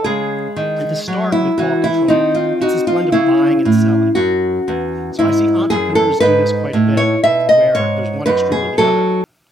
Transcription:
0, 0, Header, 1, 2, 480
1, 0, Start_track
1, 0, Tempo, 1027397
1, 26, Time_signature, 3, 2, 24, 8
1, 4317, End_track
2, 0, Start_track
2, 0, Title_t, "Nylon-string guitar"
2, 0, Program_c, 0, 24
2, 20, Note_on_c, 0, 68, 90
2, 26, Note_on_c, 0, 49, 68
2, 27, Note_on_c, 0, 56, 49
2, 219, Note_off_c, 0, 49, 0
2, 263, Note_on_c, 0, 51, 61
2, 456, Note_off_c, 0, 51, 0
2, 503, Note_on_c, 0, 54, 61
2, 603, Note_off_c, 0, 68, 0
2, 618, Note_on_c, 0, 64, 80
2, 695, Note_off_c, 0, 54, 0
2, 736, Note_on_c, 0, 66, 85
2, 741, Note_off_c, 0, 64, 0
2, 742, Note_on_c, 0, 52, 64
2, 858, Note_on_c, 0, 64, 81
2, 861, Note_off_c, 0, 66, 0
2, 936, Note_off_c, 0, 52, 0
2, 967, Note_off_c, 0, 56, 0
2, 973, Note_on_c, 0, 63, 82
2, 980, Note_on_c, 0, 51, 66
2, 981, Note_on_c, 0, 60, 49
2, 982, Note_off_c, 0, 64, 0
2, 1096, Note_on_c, 0, 65, 81
2, 1100, Note_off_c, 0, 63, 0
2, 1175, Note_off_c, 0, 51, 0
2, 1220, Note_off_c, 0, 65, 0
2, 1221, Note_on_c, 0, 66, 83
2, 1225, Note_on_c, 0, 63, 64
2, 1339, Note_off_c, 0, 66, 0
2, 1341, Note_on_c, 0, 65, 89
2, 1417, Note_off_c, 0, 63, 0
2, 1444, Note_off_c, 0, 60, 0
2, 1457, Note_off_c, 0, 65, 0
2, 1459, Note_on_c, 0, 64, 93
2, 1464, Note_on_c, 0, 49, 74
2, 1467, Note_on_c, 0, 61, 49
2, 1657, Note_off_c, 0, 49, 0
2, 1707, Note_on_c, 0, 45, 68
2, 1900, Note_off_c, 0, 45, 0
2, 1926, Note_off_c, 0, 64, 0
2, 1939, Note_on_c, 0, 66, 92
2, 1945, Note_on_c, 0, 42, 63
2, 2139, Note_off_c, 0, 42, 0
2, 2185, Note_on_c, 0, 40, 66
2, 2379, Note_off_c, 0, 40, 0
2, 2407, Note_off_c, 0, 66, 0
2, 2423, Note_on_c, 0, 64, 88
2, 2428, Note_on_c, 0, 44, 65
2, 2619, Note_off_c, 0, 44, 0
2, 2655, Note_off_c, 0, 64, 0
2, 2663, Note_on_c, 0, 68, 85
2, 2668, Note_on_c, 0, 42, 66
2, 2779, Note_off_c, 0, 68, 0
2, 2781, Note_on_c, 0, 69, 90
2, 2858, Note_off_c, 0, 42, 0
2, 2887, Note_off_c, 0, 61, 0
2, 2897, Note_off_c, 0, 69, 0
2, 2899, Note_on_c, 0, 71, 104
2, 2903, Note_on_c, 0, 44, 75
2, 2904, Note_on_c, 0, 63, 49
2, 3095, Note_off_c, 0, 44, 0
2, 3146, Note_on_c, 0, 45, 68
2, 3246, Note_off_c, 0, 71, 0
2, 3258, Note_on_c, 0, 73, 97
2, 3337, Note_off_c, 0, 45, 0
2, 3379, Note_off_c, 0, 73, 0
2, 3380, Note_on_c, 0, 76, 99
2, 3386, Note_on_c, 0, 47, 70
2, 3496, Note_off_c, 0, 76, 0
2, 3498, Note_on_c, 0, 75, 94
2, 3576, Note_off_c, 0, 47, 0
2, 3619, Note_on_c, 0, 73, 94
2, 3620, Note_off_c, 0, 75, 0
2, 3622, Note_on_c, 0, 44, 69
2, 3814, Note_off_c, 0, 44, 0
2, 3843, Note_off_c, 0, 63, 0
2, 3851, Note_off_c, 0, 73, 0
2, 3857, Note_on_c, 0, 71, 103
2, 3862, Note_on_c, 0, 42, 75
2, 3862, Note_on_c, 0, 63, 52
2, 3979, Note_on_c, 0, 68, 87
2, 3980, Note_off_c, 0, 71, 0
2, 4055, Note_off_c, 0, 42, 0
2, 4100, Note_off_c, 0, 68, 0
2, 4102, Note_on_c, 0, 69, 98
2, 4106, Note_on_c, 0, 54, 73
2, 4299, Note_off_c, 0, 54, 0
2, 4317, Note_off_c, 0, 63, 0
2, 4317, Note_off_c, 0, 69, 0
2, 4317, End_track
0, 0, End_of_file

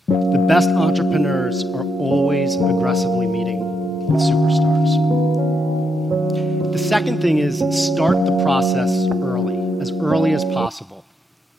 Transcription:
0, 0, Header, 1, 4, 480
1, 0, Start_track
1, 0, Tempo, 1000000
1, 49, Time_signature, 4, 2, 24, 8
1, 5119, End_track
2, 0, Start_track
2, 0, Title_t, "Tine electric piano"
2, 0, Program_c, 0, 4
2, 39, Note_on_c, 0, 54, 71
2, 49, Note_on_c, 0, 61, 66
2, 59, Note_on_c, 0, 70, 65
2, 68, Note_on_c, 0, 77, 77
2, 131, Control_c, 0, 64, 127
2, 1225, Note_off_c, 0, 54, 0
2, 1230, Note_off_c, 0, 61, 0
2, 1235, Note_off_c, 0, 70, 0
2, 1240, Note_off_c, 0, 77, 0
2, 1247, Note_on_c, 0, 54, 49
2, 1252, Note_on_c, 0, 61, 45
2, 1257, Note_on_c, 0, 69, 36
2, 1262, Note_on_c, 0, 77, 52
2, 1287, Note_off_c, 0, 69, 0
2, 1288, Note_on_c, 0, 70, 47
2, 1960, Note_on_c, 0, 51, 71
2, 1964, Note_off_c, 0, 61, 0
2, 1968, Note_off_c, 0, 54, 0
2, 1970, Note_on_c, 0, 61, 68
2, 1975, Note_off_c, 0, 77, 0
2, 1976, Control_c, 0, 64, 0
2, 1980, Note_on_c, 0, 66, 61
2, 1989, Note_off_c, 0, 70, 0
2, 1990, Note_on_c, 0, 76, 62
2, 2013, Note_off_c, 0, 76, 0
2, 2021, Note_on_c, 0, 77, 78
2, 2061, Control_c, 0, 64, 127
2, 3865, Note_off_c, 0, 51, 0
2, 3870, Note_off_c, 0, 61, 0
2, 3875, Note_off_c, 0, 66, 0
2, 3879, Note_on_c, 0, 54, 73
2, 3888, Note_on_c, 0, 61, 69
2, 3895, Control_c, 0, 64, 0
2, 3896, Note_off_c, 0, 77, 0
2, 3898, Note_on_c, 0, 70, 66
2, 3908, Note_on_c, 0, 77, 79
2, 3985, Control_c, 0, 64, 127
2, 5119, Note_off_c, 0, 54, 0
2, 5119, Note_off_c, 0, 61, 0
2, 5119, Note_off_c, 0, 70, 0
2, 5119, Note_off_c, 0, 77, 0
2, 5119, End_track
3, 0, Start_track
3, 0, Title_t, "Nylon-string guitar"
3, 0, Program_c, 1, 24
3, 49, Note_on_c, 1, 54, 71
3, 529, Note_on_c, 1, 65, 58
3, 1010, Note_on_c, 1, 61, 65
3, 1250, Note_on_c, 1, 70, 59
3, 1728, Note_off_c, 1, 65, 0
3, 1730, Note_on_c, 1, 65, 55
3, 1969, Note_off_c, 1, 54, 0
3, 1969, Note_on_c, 1, 51, 73
3, 2447, Note_off_c, 1, 61, 0
3, 2449, Note_on_c, 1, 59, 55
3, 2464, Note_off_c, 1, 65, 0
3, 2464, Note_off_c, 1, 70, 0
3, 2579, Note_off_c, 1, 59, 0
3, 2579, Note_on_c, 1, 61, 52
3, 2930, Note_on_c, 1, 54, 66
3, 3170, Note_on_c, 1, 65, 61
3, 3644, Note_off_c, 1, 61, 0
3, 3649, Note_on_c, 1, 61, 55
3, 3887, Note_off_c, 1, 54, 0
3, 3889, Note_off_c, 1, 51, 0
3, 3889, Note_on_c, 1, 54, 76
3, 4367, Note_off_c, 1, 65, 0
3, 4369, Note_on_c, 1, 65, 56
3, 4847, Note_off_c, 1, 61, 0
3, 4849, Note_on_c, 1, 61, 68
3, 5089, Note_on_c, 1, 70, 64
3, 5119, Note_off_c, 1, 54, 0
3, 5119, Note_off_c, 1, 61, 0
3, 5119, Note_off_c, 1, 65, 0
3, 5119, Note_off_c, 1, 70, 0
3, 5119, End_track
4, 0, Start_track
4, 0, Title_t, "Drums"
4, 4375, Note_on_c, 9, 26, 111
4, 4423, Note_off_c, 9, 26, 0
4, 5119, End_track
0, 0, End_of_file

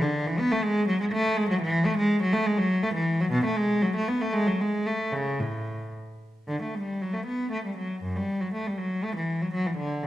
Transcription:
0, 0, Header, 1, 2, 480
1, 0, Start_track
1, 0, Tempo, 490196
1, 390, Time_signature, 3, 2, 24, 8
1, 3749, Tempo, 515464
1, 4709, Tempo, 538600
1, 6629, Tempo, 501253
1, 9553, End_track
2, 0, Start_track
2, 0, Title_t, "Cello"
2, 0, Program_c, 0, 42
2, 15, Note_on_c, 0, 50, 84
2, 263, Note_off_c, 0, 50, 0
2, 263, Note_on_c, 0, 52, 87
2, 384, Note_on_c, 0, 59, 100
2, 387, Note_off_c, 0, 52, 0
2, 507, Note_on_c, 0, 57, 87
2, 508, Note_off_c, 0, 59, 0
2, 620, Note_on_c, 0, 56, 99
2, 629, Note_off_c, 0, 57, 0
2, 859, Note_on_c, 0, 54, 81
2, 865, Note_off_c, 0, 56, 0
2, 981, Note_off_c, 0, 54, 0
2, 981, Note_on_c, 0, 56, 89
2, 1030, Note_off_c, 0, 56, 0
2, 1098, Note_on_c, 0, 57, 94
2, 1336, Note_off_c, 0, 57, 0
2, 1343, Note_on_c, 0, 56, 106
2, 1463, Note_off_c, 0, 56, 0
2, 1463, Note_on_c, 0, 54, 78
2, 1580, Note_off_c, 0, 54, 0
2, 1585, Note_on_c, 0, 52, 93
2, 1815, Note_off_c, 0, 52, 0
2, 1817, Note_on_c, 0, 57, 98
2, 1935, Note_off_c, 0, 57, 0
2, 1939, Note_on_c, 0, 56, 90
2, 2169, Note_off_c, 0, 56, 0
2, 2173, Note_on_c, 0, 54, 87
2, 2285, Note_on_c, 0, 57, 94
2, 2289, Note_off_c, 0, 54, 0
2, 2407, Note_off_c, 0, 57, 0
2, 2409, Note_on_c, 0, 56, 83
2, 2528, Note_on_c, 0, 54, 93
2, 2530, Note_off_c, 0, 56, 0
2, 2771, Note_on_c, 0, 57, 101
2, 2772, Note_off_c, 0, 54, 0
2, 2884, Note_on_c, 0, 52, 87
2, 2894, Note_off_c, 0, 57, 0
2, 3128, Note_off_c, 0, 52, 0
2, 3138, Note_on_c, 0, 54, 85
2, 3243, Note_on_c, 0, 47, 102
2, 3259, Note_off_c, 0, 54, 0
2, 3370, Note_off_c, 0, 47, 0
2, 3375, Note_on_c, 0, 57, 83
2, 3491, Note_on_c, 0, 56, 92
2, 3497, Note_off_c, 0, 57, 0
2, 3742, Note_on_c, 0, 54, 80
2, 3743, Note_off_c, 0, 56, 0
2, 3864, Note_off_c, 0, 54, 0
2, 3866, Note_on_c, 0, 57, 83
2, 3983, Note_off_c, 0, 57, 0
2, 3986, Note_on_c, 0, 59, 82
2, 4104, Note_off_c, 0, 59, 0
2, 4110, Note_on_c, 0, 57, 84
2, 4217, Note_on_c, 0, 56, 99
2, 4227, Note_off_c, 0, 57, 0
2, 4340, Note_off_c, 0, 56, 0
2, 4347, Note_on_c, 0, 54, 82
2, 4465, Note_off_c, 0, 54, 0
2, 4471, Note_on_c, 0, 56, 80
2, 4712, Note_off_c, 0, 56, 0
2, 4714, Note_on_c, 0, 57, 77
2, 4943, Note_on_c, 0, 49, 77
2, 4950, Note_off_c, 0, 57, 0
2, 5185, Note_off_c, 0, 49, 0
2, 5187, Note_on_c, 0, 45, 65
2, 5665, Note_off_c, 0, 45, 0
2, 6152, Note_on_c, 0, 50, 69
2, 6276, Note_off_c, 0, 50, 0
2, 6279, Note_on_c, 0, 57, 54
2, 6394, Note_on_c, 0, 55, 59
2, 6396, Note_off_c, 0, 57, 0
2, 6626, Note_off_c, 0, 55, 0
2, 6629, Note_on_c, 0, 54, 61
2, 6748, Note_on_c, 0, 57, 57
2, 6750, Note_off_c, 0, 54, 0
2, 6870, Note_off_c, 0, 57, 0
2, 6870, Note_on_c, 0, 59, 66
2, 7106, Note_on_c, 0, 57, 72
2, 7108, Note_off_c, 0, 59, 0
2, 7228, Note_off_c, 0, 57, 0
2, 7235, Note_on_c, 0, 55, 53
2, 7353, Note_off_c, 0, 55, 0
2, 7354, Note_on_c, 0, 54, 62
2, 7591, Note_off_c, 0, 54, 0
2, 7593, Note_on_c, 0, 42, 71
2, 7712, Note_off_c, 0, 42, 0
2, 7725, Note_on_c, 0, 55, 68
2, 7961, Note_off_c, 0, 55, 0
2, 7962, Note_on_c, 0, 54, 63
2, 8079, Note_off_c, 0, 54, 0
2, 8084, Note_on_c, 0, 57, 66
2, 8198, Note_off_c, 0, 57, 0
2, 8214, Note_on_c, 0, 55, 55
2, 8322, Note_on_c, 0, 54, 69
2, 8326, Note_off_c, 0, 55, 0
2, 8562, Note_off_c, 0, 54, 0
2, 8570, Note_on_c, 0, 57, 83
2, 8685, Note_off_c, 0, 57, 0
2, 8689, Note_on_c, 0, 52, 64
2, 8918, Note_off_c, 0, 52, 0
2, 8930, Note_on_c, 0, 54, 61
2, 9028, Note_off_c, 0, 54, 0
2, 9039, Note_on_c, 0, 54, 78
2, 9153, Note_off_c, 0, 54, 0
2, 9165, Note_on_c, 0, 52, 58
2, 9275, Note_on_c, 0, 50, 70
2, 9278, Note_off_c, 0, 52, 0
2, 9505, Note_off_c, 0, 50, 0
2, 9516, Note_on_c, 0, 49, 64
2, 9553, Note_off_c, 0, 49, 0
2, 9553, End_track
0, 0, End_of_file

